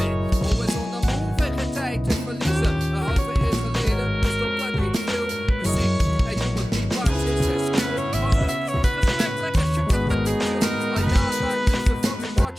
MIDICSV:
0, 0, Header, 1, 7, 480
1, 0, Start_track
1, 0, Tempo, 709220
1, 937, Time_signature, 4, 2, 24, 8
1, 8426, End_track
2, 0, Start_track
2, 0, Title_t, "Alto saxophone"
2, 0, Program_c, 0, 65
2, 0, Note_on_c, 0, 73, 85
2, 701, Note_off_c, 0, 73, 0
2, 1675, Note_on_c, 0, 67, 84
2, 2044, Note_on_c, 0, 70, 83
2, 2054, Note_off_c, 0, 67, 0
2, 2147, Note_off_c, 0, 70, 0
2, 2155, Note_on_c, 0, 73, 101
2, 2591, Note_on_c, 0, 71, 65
2, 2601, Note_off_c, 0, 73, 0
2, 2637, Note_on_c, 0, 70, 102
2, 2647, Note_off_c, 0, 71, 0
2, 3244, Note_on_c, 0, 66, 81
2, 3254, Note_off_c, 0, 70, 0
2, 3351, Note_on_c, 0, 70, 79
2, 3361, Note_off_c, 0, 66, 0
2, 3722, Note_on_c, 0, 71, 77
2, 3732, Note_off_c, 0, 70, 0
2, 3825, Note_on_c, 0, 73, 85
2, 3835, Note_off_c, 0, 71, 0
2, 4543, Note_off_c, 0, 73, 0
2, 4790, Note_on_c, 0, 68, 96
2, 5273, Note_on_c, 0, 71, 97
2, 5283, Note_off_c, 0, 68, 0
2, 5398, Note_on_c, 0, 73, 100
2, 5409, Note_off_c, 0, 71, 0
2, 5506, Note_on_c, 0, 76, 106
2, 5516, Note_off_c, 0, 73, 0
2, 5741, Note_off_c, 0, 76, 0
2, 5745, Note_on_c, 0, 76, 102
2, 5876, Note_on_c, 0, 73, 96
2, 5886, Note_off_c, 0, 76, 0
2, 5978, Note_off_c, 0, 73, 0
2, 5982, Note_on_c, 0, 71, 100
2, 6467, Note_on_c, 0, 73, 100
2, 6477, Note_off_c, 0, 71, 0
2, 6714, Note_on_c, 0, 71, 93
2, 6724, Note_off_c, 0, 73, 0
2, 6832, Note_off_c, 0, 71, 0
2, 6836, Note_on_c, 0, 70, 85
2, 6935, Note_off_c, 0, 70, 0
2, 6946, Note_on_c, 0, 68, 88
2, 7188, Note_on_c, 0, 70, 94
2, 7198, Note_off_c, 0, 68, 0
2, 7422, Note_off_c, 0, 70, 0
2, 7428, Note_on_c, 0, 71, 93
2, 8354, Note_off_c, 0, 71, 0
2, 8426, End_track
3, 0, Start_track
3, 0, Title_t, "Tine electric piano"
3, 0, Program_c, 1, 4
3, 0, Note_on_c, 1, 54, 68
3, 0, Note_on_c, 1, 64, 60
3, 0, Note_on_c, 1, 68, 59
3, 0, Note_on_c, 1, 70, 58
3, 0, Note_on_c, 1, 75, 72
3, 113, Control_c, 1, 64, 127
3, 458, Note_on_c, 1, 80, 62
3, 681, Note_off_c, 1, 80, 0
3, 702, Note_on_c, 1, 78, 67
3, 908, Note_off_c, 1, 54, 0
3, 915, Note_off_c, 1, 64, 0
3, 919, Note_off_c, 1, 68, 0
3, 923, Note_off_c, 1, 78, 0
3, 926, Note_off_c, 1, 70, 0
3, 929, Note_on_c, 1, 49, 69
3, 930, Note_off_c, 1, 75, 0
3, 936, Note_on_c, 1, 59, 66
3, 942, Note_on_c, 1, 64, 64
3, 945, Control_c, 1, 64, 0
3, 952, Note_on_c, 1, 75, 71
3, 1046, Control_c, 1, 64, 127
3, 1636, Note_on_c, 1, 51, 60
3, 1650, Note_on_c, 1, 61, 52
3, 1654, Note_off_c, 1, 49, 0
3, 1658, Note_off_c, 1, 59, 0
3, 1661, Note_off_c, 1, 64, 0
3, 1661, Note_on_c, 1, 65, 56
3, 1666, Note_off_c, 1, 75, 0
3, 1668, Control_c, 1, 64, 0
3, 1673, Note_on_c, 1, 67, 52
3, 1683, Note_on_c, 1, 73, 62
3, 1771, Control_c, 1, 64, 127
3, 2589, Note_off_c, 1, 51, 0
3, 2597, Note_off_c, 1, 61, 0
3, 2602, Note_off_c, 1, 65, 0
3, 2602, Note_on_c, 1, 56, 62
3, 2608, Note_off_c, 1, 67, 0
3, 2614, Note_off_c, 1, 73, 0
3, 2618, Note_on_c, 1, 66, 59
3, 2629, Control_c, 1, 64, 0
3, 2634, Note_on_c, 1, 70, 59
3, 2649, Note_on_c, 1, 73, 72
3, 2731, Control_c, 1, 64, 127
3, 3788, Note_off_c, 1, 56, 0
3, 3796, Note_off_c, 1, 66, 0
3, 3802, Note_on_c, 1, 54, 56
3, 3804, Note_off_c, 1, 70, 0
3, 3812, Note_off_c, 1, 73, 0
3, 3813, Note_on_c, 1, 64, 49
3, 3823, Note_on_c, 1, 68, 48
3, 3829, Control_c, 1, 64, 0
3, 3835, Note_on_c, 1, 70, 49
3, 3848, Note_on_c, 1, 75, 57
3, 3943, Control_c, 1, 64, 127
3, 4752, Note_off_c, 1, 54, 0
3, 4758, Note_off_c, 1, 64, 0
3, 4762, Note_on_c, 1, 49, 62
3, 4763, Note_off_c, 1, 68, 0
3, 4769, Note_off_c, 1, 70, 0
3, 4775, Note_off_c, 1, 75, 0
3, 4778, Note_on_c, 1, 61, 56
3, 4788, Control_c, 1, 64, 0
3, 4791, Note_on_c, 1, 63, 45
3, 4809, Note_on_c, 1, 71, 66
3, 4834, Note_off_c, 1, 63, 0
3, 4836, Note_on_c, 1, 64, 58
3, 4908, Control_c, 1, 64, 127
3, 6662, Note_off_c, 1, 49, 0
3, 6670, Note_off_c, 1, 61, 0
3, 6678, Note_on_c, 1, 56, 64
3, 6685, Note_off_c, 1, 71, 0
3, 6693, Note_on_c, 1, 66, 58
3, 6699, Note_off_c, 1, 64, 0
3, 6708, Control_c, 1, 64, 0
3, 6710, Note_on_c, 1, 68, 62
3, 6725, Note_on_c, 1, 59, 76
3, 6838, Control_c, 1, 64, 127
3, 8338, Note_off_c, 1, 56, 0
3, 8346, Note_off_c, 1, 66, 0
3, 8354, Note_off_c, 1, 68, 0
3, 8362, Note_off_c, 1, 59, 0
3, 8369, Note_on_c, 1, 56, 65
3, 8375, Note_on_c, 1, 66, 59
3, 8382, Note_on_c, 1, 70, 59
3, 8391, Note_on_c, 1, 71, 72
3, 8426, Note_off_c, 1, 56, 0
3, 8426, Note_off_c, 1, 66, 0
3, 8426, Note_off_c, 1, 70, 0
3, 8426, Note_off_c, 1, 71, 0
3, 8426, End_track
4, 0, Start_track
4, 0, Title_t, "Horn section"
4, 0, Program_c, 2, 61
4, 4783, Note_on_c, 2, 59, 76
4, 4784, Note_on_c, 2, 61, 76
4, 4784, Note_on_c, 2, 64, 87
4, 6433, Note_off_c, 2, 59, 0
4, 6433, Note_off_c, 2, 61, 0
4, 6433, Note_off_c, 2, 64, 0
4, 6698, Note_on_c, 2, 59, 77
4, 6698, Note_on_c, 2, 63, 84
4, 6699, Note_on_c, 2, 51, 82
4, 8349, Note_off_c, 2, 51, 0
4, 8349, Note_off_c, 2, 59, 0
4, 8349, Note_off_c, 2, 63, 0
4, 8426, End_track
5, 0, Start_track
5, 0, Title_t, "Fingered electric bass"
5, 0, Program_c, 3, 33
5, 0, Note_on_c, 3, 30, 86
5, 168, Note_off_c, 3, 30, 0
5, 350, Note_on_c, 3, 34, 73
5, 436, Note_off_c, 3, 34, 0
5, 699, Note_on_c, 3, 32, 88
5, 889, Note_off_c, 3, 32, 0
5, 936, Note_on_c, 3, 37, 89
5, 1127, Note_off_c, 3, 37, 0
5, 1311, Note_on_c, 3, 35, 83
5, 1397, Note_off_c, 3, 35, 0
5, 1663, Note_on_c, 3, 39, 81
5, 2042, Note_off_c, 3, 39, 0
5, 2273, Note_on_c, 3, 36, 64
5, 2359, Note_off_c, 3, 36, 0
5, 2383, Note_on_c, 3, 34, 81
5, 2572, Note_off_c, 3, 34, 0
5, 2623, Note_on_c, 3, 32, 93
5, 3002, Note_off_c, 3, 32, 0
5, 3232, Note_on_c, 3, 32, 74
5, 3319, Note_off_c, 3, 32, 0
5, 3821, Note_on_c, 3, 30, 86
5, 3924, Note_off_c, 3, 30, 0
5, 3951, Note_on_c, 3, 42, 90
5, 4039, Note_off_c, 3, 42, 0
5, 4062, Note_on_c, 3, 39, 82
5, 4164, Note_off_c, 3, 39, 0
5, 4194, Note_on_c, 3, 35, 71
5, 4280, Note_off_c, 3, 35, 0
5, 4303, Note_on_c, 3, 34, 81
5, 4492, Note_off_c, 3, 34, 0
5, 4545, Note_on_c, 3, 32, 76
5, 4646, Note_off_c, 3, 32, 0
5, 4780, Note_on_c, 3, 37, 97
5, 5073, Note_off_c, 3, 37, 0
5, 5506, Note_on_c, 3, 32, 88
5, 5694, Note_off_c, 3, 32, 0
5, 6463, Note_on_c, 3, 39, 88
5, 6651, Note_off_c, 3, 39, 0
5, 6700, Note_on_c, 3, 32, 100
5, 6992, Note_off_c, 3, 32, 0
5, 7419, Note_on_c, 3, 30, 92
5, 7608, Note_off_c, 3, 30, 0
5, 8380, Note_on_c, 3, 30, 86
5, 8426, Note_off_c, 3, 30, 0
5, 8426, End_track
6, 0, Start_track
6, 0, Title_t, "Muted fingered electric bass strokes"
6, 218, Note_on_c, 9, 29, 42
6, 286, Note_off_c, 9, 29, 0
6, 2141, Note_on_c, 9, 29, 40
6, 2209, Note_off_c, 9, 29, 0
6, 8426, End_track
7, 0, Start_track
7, 0, Title_t, "Drums"
7, 219, Note_on_c, 9, 36, 74
7, 222, Note_on_c, 9, 42, 68
7, 286, Note_off_c, 9, 36, 0
7, 289, Note_off_c, 9, 42, 0
7, 349, Note_on_c, 9, 36, 88
7, 417, Note_off_c, 9, 36, 0
7, 457, Note_on_c, 9, 42, 78
7, 464, Note_on_c, 9, 38, 106
7, 525, Note_off_c, 9, 42, 0
7, 532, Note_off_c, 9, 38, 0
7, 694, Note_on_c, 9, 42, 65
7, 699, Note_on_c, 9, 36, 82
7, 762, Note_off_c, 9, 42, 0
7, 767, Note_off_c, 9, 36, 0
7, 937, Note_on_c, 9, 42, 75
7, 938, Note_on_c, 9, 36, 102
7, 1005, Note_off_c, 9, 42, 0
7, 1006, Note_off_c, 9, 36, 0
7, 1184, Note_on_c, 9, 42, 60
7, 1251, Note_off_c, 9, 42, 0
7, 1421, Note_on_c, 9, 42, 78
7, 1424, Note_on_c, 9, 38, 100
7, 1489, Note_off_c, 9, 42, 0
7, 1492, Note_off_c, 9, 38, 0
7, 1658, Note_on_c, 9, 42, 75
7, 1726, Note_off_c, 9, 42, 0
7, 1791, Note_on_c, 9, 36, 87
7, 1791, Note_on_c, 9, 38, 29
7, 1858, Note_off_c, 9, 36, 0
7, 1859, Note_off_c, 9, 38, 0
7, 1900, Note_on_c, 9, 42, 66
7, 1968, Note_off_c, 9, 42, 0
7, 2141, Note_on_c, 9, 36, 79
7, 2141, Note_on_c, 9, 42, 71
7, 2208, Note_off_c, 9, 42, 0
7, 2209, Note_off_c, 9, 36, 0
7, 2272, Note_on_c, 9, 36, 87
7, 2340, Note_off_c, 9, 36, 0
7, 2381, Note_on_c, 9, 42, 80
7, 2388, Note_on_c, 9, 38, 108
7, 2448, Note_off_c, 9, 42, 0
7, 2455, Note_off_c, 9, 38, 0
7, 2616, Note_on_c, 9, 42, 66
7, 2622, Note_on_c, 9, 36, 83
7, 2684, Note_off_c, 9, 42, 0
7, 2690, Note_off_c, 9, 36, 0
7, 2861, Note_on_c, 9, 36, 100
7, 2862, Note_on_c, 9, 42, 77
7, 2929, Note_off_c, 9, 36, 0
7, 2930, Note_off_c, 9, 42, 0
7, 3106, Note_on_c, 9, 42, 60
7, 3174, Note_off_c, 9, 42, 0
7, 3343, Note_on_c, 9, 42, 79
7, 3347, Note_on_c, 9, 38, 107
7, 3411, Note_off_c, 9, 42, 0
7, 3414, Note_off_c, 9, 38, 0
7, 3582, Note_on_c, 9, 42, 74
7, 3649, Note_off_c, 9, 42, 0
7, 3712, Note_on_c, 9, 36, 85
7, 3780, Note_off_c, 9, 36, 0
7, 3819, Note_on_c, 9, 42, 64
7, 3887, Note_off_c, 9, 42, 0
7, 4061, Note_on_c, 9, 42, 73
7, 4062, Note_on_c, 9, 36, 79
7, 4128, Note_off_c, 9, 42, 0
7, 4129, Note_off_c, 9, 36, 0
7, 4192, Note_on_c, 9, 36, 91
7, 4260, Note_off_c, 9, 36, 0
7, 4307, Note_on_c, 9, 38, 49
7, 4374, Note_off_c, 9, 38, 0
7, 4438, Note_on_c, 9, 38, 50
7, 4506, Note_off_c, 9, 38, 0
7, 4548, Note_on_c, 9, 38, 76
7, 4615, Note_off_c, 9, 38, 0
7, 4678, Note_on_c, 9, 38, 73
7, 4745, Note_off_c, 9, 38, 0
7, 4778, Note_on_c, 9, 82, 78
7, 4781, Note_on_c, 9, 36, 122
7, 4781, Note_on_c, 9, 49, 95
7, 4846, Note_off_c, 9, 82, 0
7, 4848, Note_off_c, 9, 36, 0
7, 4849, Note_off_c, 9, 49, 0
7, 4916, Note_on_c, 9, 82, 52
7, 4984, Note_off_c, 9, 82, 0
7, 5025, Note_on_c, 9, 42, 65
7, 5027, Note_on_c, 9, 82, 54
7, 5092, Note_off_c, 9, 42, 0
7, 5094, Note_off_c, 9, 82, 0
7, 5159, Note_on_c, 9, 82, 45
7, 5226, Note_off_c, 9, 82, 0
7, 5262, Note_on_c, 9, 42, 86
7, 5266, Note_on_c, 9, 38, 114
7, 5267, Note_on_c, 9, 82, 66
7, 5330, Note_off_c, 9, 42, 0
7, 5333, Note_off_c, 9, 38, 0
7, 5335, Note_off_c, 9, 82, 0
7, 5394, Note_on_c, 9, 82, 49
7, 5462, Note_off_c, 9, 82, 0
7, 5501, Note_on_c, 9, 42, 85
7, 5569, Note_off_c, 9, 42, 0
7, 5633, Note_on_c, 9, 36, 91
7, 5635, Note_on_c, 9, 82, 46
7, 5701, Note_off_c, 9, 36, 0
7, 5702, Note_off_c, 9, 82, 0
7, 5743, Note_on_c, 9, 82, 60
7, 5744, Note_on_c, 9, 42, 74
7, 5811, Note_off_c, 9, 42, 0
7, 5811, Note_off_c, 9, 82, 0
7, 5870, Note_on_c, 9, 82, 49
7, 5938, Note_off_c, 9, 82, 0
7, 5981, Note_on_c, 9, 82, 54
7, 5983, Note_on_c, 9, 36, 87
7, 5984, Note_on_c, 9, 42, 80
7, 6049, Note_off_c, 9, 82, 0
7, 6050, Note_off_c, 9, 36, 0
7, 6051, Note_off_c, 9, 42, 0
7, 6104, Note_on_c, 9, 82, 49
7, 6113, Note_on_c, 9, 36, 100
7, 6121, Note_on_c, 9, 38, 35
7, 6171, Note_off_c, 9, 82, 0
7, 6180, Note_off_c, 9, 36, 0
7, 6189, Note_off_c, 9, 38, 0
7, 6220, Note_on_c, 9, 42, 91
7, 6225, Note_on_c, 9, 82, 65
7, 6227, Note_on_c, 9, 38, 124
7, 6287, Note_off_c, 9, 42, 0
7, 6292, Note_off_c, 9, 82, 0
7, 6294, Note_off_c, 9, 38, 0
7, 6340, Note_on_c, 9, 82, 46
7, 6408, Note_off_c, 9, 82, 0
7, 6455, Note_on_c, 9, 42, 73
7, 6459, Note_on_c, 9, 82, 51
7, 6462, Note_on_c, 9, 36, 91
7, 6522, Note_off_c, 9, 42, 0
7, 6527, Note_off_c, 9, 82, 0
7, 6530, Note_off_c, 9, 36, 0
7, 6593, Note_on_c, 9, 82, 47
7, 6661, Note_off_c, 9, 82, 0
7, 6695, Note_on_c, 9, 82, 76
7, 6702, Note_on_c, 9, 36, 117
7, 6702, Note_on_c, 9, 42, 88
7, 6763, Note_off_c, 9, 82, 0
7, 6769, Note_off_c, 9, 36, 0
7, 6770, Note_off_c, 9, 42, 0
7, 6834, Note_on_c, 9, 82, 49
7, 6902, Note_off_c, 9, 82, 0
7, 6944, Note_on_c, 9, 82, 52
7, 6945, Note_on_c, 9, 42, 66
7, 7012, Note_off_c, 9, 82, 0
7, 7013, Note_off_c, 9, 42, 0
7, 7074, Note_on_c, 9, 82, 48
7, 7141, Note_off_c, 9, 82, 0
7, 7181, Note_on_c, 9, 82, 69
7, 7184, Note_on_c, 9, 42, 86
7, 7187, Note_on_c, 9, 38, 115
7, 7248, Note_off_c, 9, 82, 0
7, 7251, Note_off_c, 9, 42, 0
7, 7255, Note_off_c, 9, 38, 0
7, 7311, Note_on_c, 9, 82, 48
7, 7379, Note_off_c, 9, 82, 0
7, 7420, Note_on_c, 9, 42, 84
7, 7488, Note_off_c, 9, 42, 0
7, 7551, Note_on_c, 9, 36, 90
7, 7555, Note_on_c, 9, 82, 50
7, 7618, Note_off_c, 9, 36, 0
7, 7623, Note_off_c, 9, 82, 0
7, 7660, Note_on_c, 9, 42, 76
7, 7664, Note_on_c, 9, 82, 64
7, 7728, Note_off_c, 9, 42, 0
7, 7732, Note_off_c, 9, 82, 0
7, 7782, Note_on_c, 9, 82, 48
7, 7850, Note_off_c, 9, 82, 0
7, 7899, Note_on_c, 9, 82, 52
7, 7900, Note_on_c, 9, 36, 91
7, 7901, Note_on_c, 9, 42, 77
7, 7967, Note_off_c, 9, 36, 0
7, 7967, Note_off_c, 9, 82, 0
7, 7968, Note_off_c, 9, 42, 0
7, 8023, Note_on_c, 9, 82, 52
7, 8030, Note_on_c, 9, 36, 97
7, 8091, Note_off_c, 9, 82, 0
7, 8098, Note_off_c, 9, 36, 0
7, 8141, Note_on_c, 9, 42, 94
7, 8142, Note_on_c, 9, 82, 68
7, 8148, Note_on_c, 9, 38, 124
7, 8208, Note_off_c, 9, 42, 0
7, 8210, Note_off_c, 9, 82, 0
7, 8216, Note_off_c, 9, 38, 0
7, 8257, Note_on_c, 9, 82, 45
7, 8324, Note_off_c, 9, 82, 0
7, 8374, Note_on_c, 9, 46, 53
7, 8374, Note_on_c, 9, 82, 52
7, 8378, Note_on_c, 9, 36, 91
7, 8426, Note_off_c, 9, 36, 0
7, 8426, Note_off_c, 9, 46, 0
7, 8426, Note_off_c, 9, 82, 0
7, 8426, End_track
0, 0, End_of_file